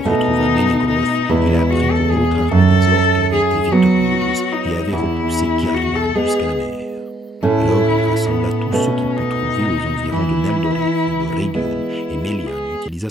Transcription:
X:1
M:6/8
L:1/16
Q:3/8=48
K:E
V:1 name="Cello"
D4 D2 E2 F A G2 | A4 G2 F4 D2 | E4 F A G2 z4 | E4 B,2 C2 D4 |
E6 E4 G2 |]
V:2 name="Nylon-string guitar" clef=bass
[B,,A,B,]6 [E,,G,B,]6 | F,,6 [F,B,]6 | E,,6 [G,B,]6 | [A,,A,C]6 [B,,A,B,]6 |
E,6 [G,B,]6 |]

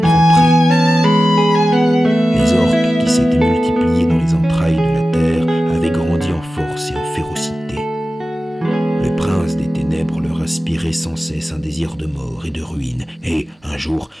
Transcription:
X:1
M:6/8
L:1/16
Q:3/8=55
K:Emix
V:1 name="Violin"
g4 a2 b3 g f2 | e8 z4 | z12 | z12 |
z12 | z12 |]
V:2 name="Clean electric guitar"
E,2 B,2 C2 G,2 G2 B,2 | A,2 B,2 E2 B,2 A2 B,2 | E,2 C2 G2 B,2 G2 C2 | D,2 F2 A2 A,2 A2 F2 |
[E,G,B,CG]12- | [E,G,B,CG]12 |]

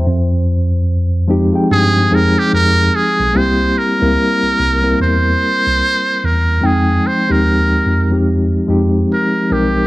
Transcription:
X:1
M:4/4
L:1/16
Q:"Swing 16ths" 1/4=73
K:Fm
V:1 name="Muted trumpet"
z8 A2 B G B2 A2 | c2 B6 c6 B2 | A2 c B4 z4 z B2 G2 |]
V:2 name="Reed electric piano"
c z4 z [F,A,CEG] [F,CEAg]2 z [F,A,CEA]4- [F,A,CEA] z | [G,B,C=EG]2 z [G,B,CEB]3 z [G,B,CEB]6- [G,B,CEB] z2 | [F,A,CEg]2 z [F,A,CEG]3 z [F,A,CEG]2 z [F,A,CEG]3 z [F,A,CEB]2 |]
V:3 name="Tine electric piano" clef=bass
F,,6- F,, z G,,2 F,, z F,,2 z =B,,, | C,,2 z D,, z C,, C,,2 =E,,2 z C,, z2 E,,2 | F,,2 z E,,3 F,,4 F,,2 z2 =B,,,2 |]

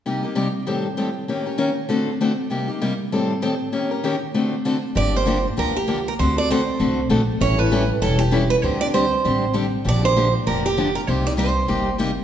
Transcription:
X:1
M:4/4
L:1/8
Q:"Swing" 1/4=196
K:Gm
V:1 name="Steel-string acoustic guitar"
z8 | z8 | z8 | z8 |
d c2 z B G2 B | c d c4 z2 | ^c =B2 z A G2 B | c d c4 z2 |
d c2 z B G2 B | c d c4 z2 |]
V:2 name="Steel-string acoustic guitar"
[C,G,B,EG] [B,EG] [C,G,B,EG] z [A,,E,G,CGA] z [A,,E,G,CGA] z | [E,B,_DGB] [DGB] [E,B,DGB] z [=D,A,C^FA] z [D,A,CFA] z | [C,G,B,EG] [B,EG] [C,G,B,EG] z [A,,E,G,CGA] z [A,,E,G,CGA] z | [E,B,_DGB] [DGB] [E,B,DGB] z [=D,A,C^FA] z [D,A,CFA] z |
[D,F,B,DG] [B,DG] [D,F,B,DG] z [D,F,B,DG] z [D,F,B,DG] z | [D,A,C^FA] [CFA] [D,A,CFA] z [D,A,CFA] z [D,A,CFA] z | [=E,G,^C=EA] [CEA] [E,G,CEA] z [E,G,CEA] z [E,G,CEA] z | [D,G,CDG] [CDG] [D,G,CDG] z [D,G,CDG] z [D,G,CDG] z |
[D,F,B,DG] [B,DG] [D,F,B,DG] z [D,F,B,DG] z [D,F,B,DG] z | [C,G,B,EG] [B,EG] [C,G,B,EG] z [C,G,B,EG] z [C,G,B,EG] z |]
V:3 name="Upright bass" clef=bass
z8 | z8 | z8 | z8 |
G,,,4 D,,4 | D,,4 C,,2 B,,,2 | A,,,4 =E,,,4 | D,,4 A,,,4 |
B,,,4 F,,,4 | C,,4 G,,,4 |]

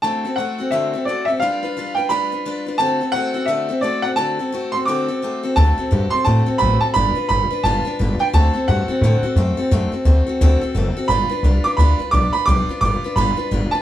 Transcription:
X:1
M:4/4
L:1/8
Q:"Swing" 1/4=174
K:Dmix
V:1 name="Upright piano"
a2 f2 e2 d e | =f3 g b3 z | a2 f2 e2 d f | a3 c' d'3 z |
a3 c' a2 b a | b2 b2 a2 z g | a2 f4 z2 | z8 |
b3 d' b2 d' b | d'2 d'2 b2 z a |]
V:2 name="Steel-string acoustic guitar"
[D,A,CFA] [CFA] [A,CFA] [CFA] [D,A,CFA] [CFA] [A,CFA] [CFA] | [G,D=FB] [DFB] [G,DFB] [DFB] [G,DFB] [DFB] [G,DFB] [DFB] | [D,A,CFA] [CFA] [A,CFA] [CFA] [D,A,CFA] [CFA] [A,CFA] [CFA] | [D,A,CFA] [CFA] [A,CFA] [CFA] [D,A,CFA] [CFA] [A,CFA] [CFA] |
[D,A,CFA] [CFA] [A,CFA] [CFA] [D,A,CFA] [CFA] [A,CFA] [CFA] | [G,D=FB] [DFB] [G,DFB] [DFB] [G,DFB] [DFB] [G,DFB] [DFB] | [D,A,CFA] [CFA] [A,CFA] [CFA] [D,A,CFA] [CFA] [A,CFA] [CFA] | [D,A,CFA] [CFA] [A,CFA] [CFA] [D,A,CFA] [CFA] [A,CFA] [CFA] |
[G,D=FB] [DFB] [G,DFB] [DFB] [G,DFB] [DFB] [G,DFB] [DFB] | [G,D=FB] [DFB] [G,DFB] [DFB] [G,DFB] [DFB] [G,DFB] [DFB] |]
V:3 name="Upright bass" clef=bass
z8 | z8 | z8 | z8 |
D,, z G,, z A,, z A,,, z | G,,, z G,,, z G,,, z G,,, z | D,, z G,, z A,, z F,, z | F,, z D,, z D,, z F,,, z |
G,,, z C,, z D,, z B,,, z | B,,, z G,,, z G,,, z G,,, z |]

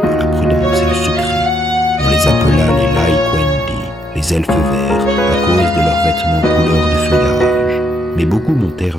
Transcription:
X:1
M:4/4
L:1/16
Q:1/4=108
K:Ebm
V:1 name="Violin section"
z4 d2 e2 f2 g4 e2- | e2 d12 z2 | z4 d2 e2 f6 e2- | e6 z8 z2 |]
V:2 name="Grand piano"
[FGe]2 z [FGe]2 [FGd]6 z4 z | [FBd]2 z [FBd]2 [FBd]6 z4 z | [FAd]2 z [FAB]2 [FAc]6 z3 [Gce]2- | [Gce]2 z [Gce]2 [Gce]6 z4 z |]
V:3 name="Grand piano" clef=bass
[E,,E,]16 | [B,,,B,,]16 | [D,,D,]12- [D,,D,]2 [E,,E,]2- | [E,,E,]12- [E,,E,]2 z2 |]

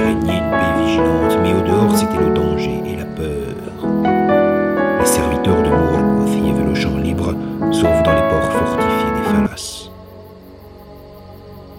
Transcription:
X:1
M:4/4
L:1/8
Q:1/4=127
K:C#phr
V:1 name="Grand piano"
z [Ee] [Cc]2 [B,B] [A,A]2 [G,G] | [A,A] F4 z3 | z [Ff] [Dd]2 [Cc] [B,B]2 [A,A] | [B,B] [G,G]4 z3 |
z [Ee] [Cc]2 [B,B] [A,A]2 [G,G] |]
V:2 name="Grand piano" clef=bass
[A,,E,C] z2 [A,,E,C] z4 | z [D,F,A,] z6 | [E,G,B,]8 | [C,E,] z2 [C,E,B,] z4 |
[A,,E,C]8 |]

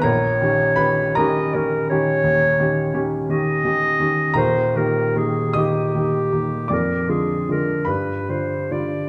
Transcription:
X:1
M:12/8
L:1/8
Q:3/8=53
K:D#phr
V:1 name="Clarinet"
c3 d A c3 z d3 | [K:Eb] c B A G3 B A B =B c d |]
V:2 name="Grand piano"
[Aa]2 [Bb] [Aa]8- [Aa] | [K:Eb] [Bb]3 [ee']3 [dd']3 [=B=b]3 |]
V:3 name="Grand piano"
A,,, [D,C=G] [D,CG] [D,CG] [D,CG] [D,CG] D,, [D,CG] [D,CG] [D,CG] [D,CG] [D,CG] | [K:Eb] [E,,,E,,] [E,B,G] [E,B,G] [E,B,G] [E,B,G] [E,B,G] F,, [D,A,F] [D,A,F] G,, [D,G,F] [D,G,F] |]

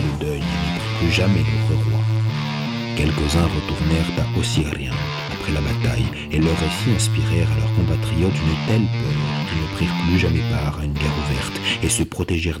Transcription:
X:1
M:4/4
L:1/8
Q:1/4=80
K:Dm
V:1 name="Distorted electric guitar" clef=bass
D,, F,, A,,4 D,, B,, | D,, G,, F,, B,, D,, D,, G,, B,, | D,, F,, A,,4 D,, B,, | D,, G,, F,, B,, D,, D,, G,, B,, |]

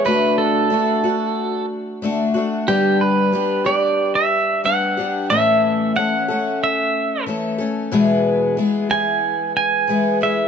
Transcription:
X:1
M:4/4
L:1/16
Q:1/4=92
K:A
V:1 name="Pedal steel guitar"
B2 A8 z6 | =G2 B4 d3 e3 f4 | e4 f4 e4 z4 | z6 g4 g4 e2 |]
V:2 name="Twelve-string acoustic guitar"
[D,A,DF]4 [D,A,DF]2 [A,DF]6 [D,A,DF]2 [A,DF]2 | [=G,,D,=G,B,D=G]4 [G,B,DG]2 [G,B,DG]6 [G,B,DG]2 [G,B,DG]2 | [A,,E,A,CA]4 [E,A,CA]2 [A,CA]6 [E,A,CA]2 [A,CA]2 | [E,,B,,E,G,B,G]4 [E,G,B,G]2 [E,G,B,G]6 [E,G,B,G]2 [E,G,B,G]2 |]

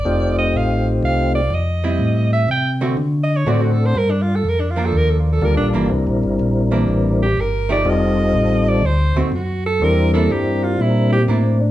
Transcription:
X:1
M:4/4
L:1/16
Q:"Swing" 1/4=123
K:Cdor
V:1 name="Alto saxophone"
d2 e2 f2 z2 f2 d2 e4- | e2 =e2 g2 z4 _e _d =d ^F A c | B D F A B D F A B A F A B D z2 | z8 z2 G2 B2 d2 |
e6 d2 c2 E2 ^F2 A2 | B2 A2 G2 F2 =E2 G2 z4 |]
V:2 name="Tonewheel organ"
[A,CEFG]8- [A,CEFG]2 z6 | z12 [A,CD^FA]4 | z12 [G,B,DFA]4 | [G,CD=EB]8- [G,CDEB]2 z6 |
[G,CEFA]8 z8 | [G,CD=EB]8- [G,CDEB]2 C4 D2 |]
V:3 name="Hollow-body jazz guitar"
z12 z2 [G,C=E]2- | [G,C=E]4 z2 [D,A,C_G]2 z4 [D,A,C^F]2 z2 | z6 [F,B,D]6 z2 [=E,B,D]2 | z6 [=E,B,D]6 z2 [F,A,_EG]2 |
z8 z2 [D,A,C^F]2 z4 | z2 [B,D=E]2 z8 [B,DE]2 z2 |]
V:4 name="Tonewheel organ" clef=bass
F,,,4 A,,,4 C,,4 F,,4 | A,,4 C,4 D,4 A,,4 | G,,4 F,,4 E,,4 (3D,,2 B,,,2 G,,,2 | (3C,,2 B,,,2 G,,,2 B,,,4 A,,,4 G,,,4 |
F,,,4 A,,,4 D,,2 D,,2 ^F,,4 | =E,,4 G,,4 B,,4 A,,4 |]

